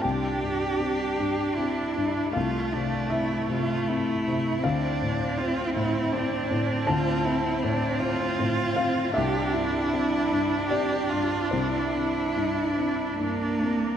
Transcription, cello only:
X:1
M:3/4
L:1/8
Q:1/4=79
K:Cmix
V:1 name="Cello"
G4 E2 | F D E F E2 | D2 F E D2 | F E D F3 |
G E3 G F | E4 B,2 |]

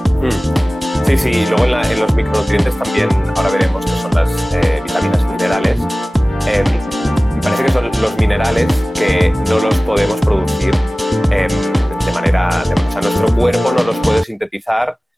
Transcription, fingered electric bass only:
X:1
M:4/4
L:1/16
Q:1/4=118
K:Bb
V:1 name="Fingered electric bass" clef=bass
F,,,2 z E,, z3 D,, F,, C,, F,, z3 A,,, z | D,,2 z C,, z3 A,, A,,, A,,, A,,, z3 B,,, z | B,,,2 z F,,, z3 G,, z4 B,, F,, z2 | G,,,2 z F,,, z3 D,, G,, D,, G,, z3 C,, z |
F,,,2 z E,, z3 D,, F,, C,, F,, z3 A,,, z | D,,2 z C,, z3 A,, A,,, A,,, A,,, z3 B,,, z | B,,,2 z F,,, z3 G,, B,, F,, B,, z3 D,, z |]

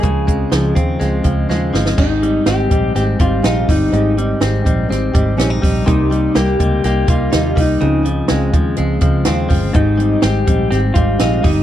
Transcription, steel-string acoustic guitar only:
X:1
M:4/4
L:1/8
Q:1/4=124
K:Ab
V:1 name="Steel-string acoustic guitar"
[D,F,A,CF] [A,CF] [D,F,A,CF] [A,CF] [F,A,CF] [A,CF] [D,F,A,CF] [A,CF] | [A,CEG] [CEG] [A,CEG] [CEG] [A,CEG] [CEG] [A,CEG] [CEG] | [A,CEG] [CEG] [A,CEG] [CEG] [A,CEG] [CEG] [A,CEG] [CEG] | [C,G,B,EG] [B,EG] [C,G,B,EG] [B,EG] [G,B,EG] [B,EG] [C,G,B,EG] [B,EG] |
[D,F,A,CF] [A,CF] [D,F,A,CF] [A,CF] [F,A,CF] [A,CF] [D,F,A,CF] [A,CF] | [A,CEG] [CEG] [A,CEG] [CEG] [A,CEG] [CEG] [A,CEG] [CEG] |]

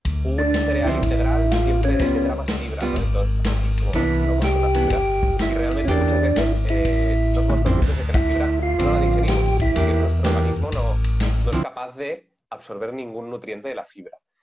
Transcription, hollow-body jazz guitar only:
X:1
M:4/4
L:1/8
Q:"Swing" 1/4=124
K:Dm
V:1 name="Hollow-body jazz guitar"
z3 [D,F,CE] z4 | [G,=B,^E] z2 [G,B,E] z4 | [E,=B,D] z2 [E,B,D] z4 | [E,B,DG] z6 [D,F,CE] |
z4 [D,F,C]3 z | [E,B,DG] z [E,B,DG] z4 [D,F,CE] |]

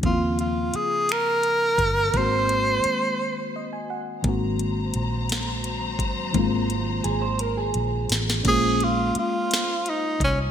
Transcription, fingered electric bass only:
X:1
M:6/8
L:1/8
Q:3/8=57
K:Abmix
V:1 name="Fingered electric bass" clef=bass
E,,2 z3 =G,,, | A,,,2 z4 | A,,,2 B,,,3 =G,,, | A,,,2 A,,,2 B,,, =A,,, |
B,,,2 z3 C,, |]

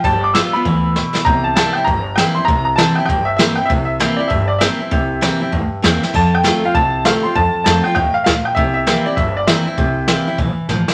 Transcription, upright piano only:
X:1
M:4/4
L:1/8
Q:"Swing" 1/4=198
K:Cmix
V:1 name="Upright piano"
a d' e' =b4- b | b a a g b2 g c' | b b a g g e e g | e e2 d e d e2- |
e6 z2 | a g2 f a2 f c' | a2 a g g f f g | e e2 d e d e2- |
e6 z2 |]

